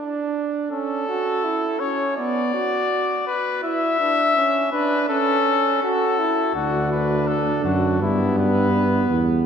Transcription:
Already playing: flugelhorn D4
0.71 flugelhorn C#4, trumpet A4
1.08 flugelhorn F#4
1.44 flugelhorn E4
1.80 flugelhorn C#4, trumpet C#5
2.16 flugelhorn B3, trumpet D5
2.54 flugelhorn F#4
3.27 trumpet B4
3.63 flugelhorn E4, trumpet E5
4.00 flugelhorn D4
4.36 flugelhorn C#4
4.72 flugelhorn D4, trumpet B4
5.09 flugelhorn C#4, trumpet A4
5.83 flugelhorn F#4, trumpet A4
6.19 flugelhorn E4
6.55 bass trombone D2, flugelhorn D4, trumpet F#4
6.92 trumpet B4
7.27 trumpet A4
7.64 bass trombone F#2, trumpet F#4
8.00 bass trombone G2, flugelhorn B3, trumpet E4
8.39 trumpet B4
9.10 bass trombone E2

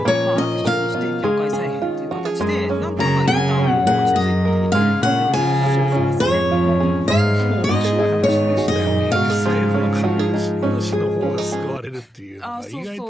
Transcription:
Already playing: five-string banjo B3 D#4 G#4
0.05 nylon-string guitar A#2 F3 C#4 F4 A#4, five-string banjo A#3, steel-string acoustic guitar C#5
0.35 nylon-string guitar C#4, five-string banjo C#4, steel-string acoustic guitar D#5
0.64 nylon-string guitar A#2, five-string banjo A#4, steel-string acoustic guitar F5
0.94 nylon-string guitar B2, five-string banjo F4
1.23 nylon-string guitar C#3 G#4, five-string banjo G#3
1.52 nylon-string guitar C#4, five-string banjo G#4
1.81 nylon-string guitar D#3, five-string banjo F4
2.11 nylon-string guitar F3, five-string banjo F#4
2.25 five-string banjo G#4
2.39 nylon-string guitar F#2 G#4, five-string banjo G#3
2.69 nylon-string guitar A#3, five-string banjo C#4
2.98 cello C#3, nylon-string guitar F#3 C#4, five-string banjo A#4, steel-string acoustic guitar A#5
3.27 cello C#3, five-string banjo F#4, nylon-string guitar G#4, steel-string acoustic guitar G#5
3.58 nylon-string guitar C#3 C#4, five-string banjo C#4
3.70 cello B2, steel-string acoustic guitar F#5
3.86 cello A#2, nylon-string guitar G#4, five-string banjo A#4, steel-string acoustic guitar F#5
4.14 cello F#2, nylon-string guitar F#3, five-string banjo F#4, steel-string acoustic guitar D#5
4.45 nylon-string guitar A#3, five-string banjo A#4
4.72 cello G#2, nylon-string guitar C#3, five-string banjo G#3, steel-string acoustic guitar F5
4.76 nylon-string guitar G#4
5.02 cello A#2, five-string banjo C#4, steel-string acoustic guitar F#5
5.07 nylon-string guitar C#4
5.32 cello C#3, nylon-string guitar F3, five-string banjo G#4, steel-string acoustic guitar G#5
5.36 nylon-string guitar F4
5.62 five-string banjo F4, nylon-string guitar G#4
5.92 nylon-string guitar G#2 F4, five-string banjo C#4
6.19 cello F2, five-string banjo G#4, steel-string acoustic guitar C#5
6.25 nylon-string guitar G#4
6.51 nylon-string guitar F3, five-string banjo F4
6.80 nylon-string guitar C#4, five-string banjo G#4
7.07 cello G#2, nylon-string guitar G#2 G#4, five-string banjo G#3, steel-string acoustic guitar F5
7.39 five-string banjo B3, nylon-string guitar B3
7.64 cello G#2, steel-string acoustic guitar D#5
7.69 nylon-string guitar G#3 D#4, five-string banjo F#4
7.84 five-string banjo G#4
7.99 five-string banjo D#4, nylon-string guitar G#4
8.24 cello G#2, steel-string acoustic guitar C#5
8.28 nylon-string guitar D#3 D#4, five-string banjo B3
8.57 nylon-string guitar F#4, five-string banjo G#4
8.67 cello F#2, steel-string acoustic guitar D#5
8.72 nylon-string guitar G#4
8.85 nylon-string guitar A#2, five-string banjo D#4
9.12 cello G#2, nylon-string guitar B2, five-string banjo F#4, steel-string acoustic guitar F5
9.30 five-string banjo G#4
9.45 nylon-string guitar C#3 G#4, five-string banjo F3
9.74 five-string banjo C#4, nylon-string guitar C#4
10.04 nylon-string guitar F3 D#4, five-string banjo F#4
10.19 five-string banjo G#4
10.34 five-string banjo D#4, nylon-string guitar G#4
10.63 nylon-string guitar G#2 D#4, five-string banjo C#4
10.92 five-string banjo G#4, nylon-string guitar G#4
11.21 nylon-string guitar F3, five-string banjo C#4
11.38 five-string banjo D#4
11.52 nylon-string guitar C#4, five-string banjo G#4

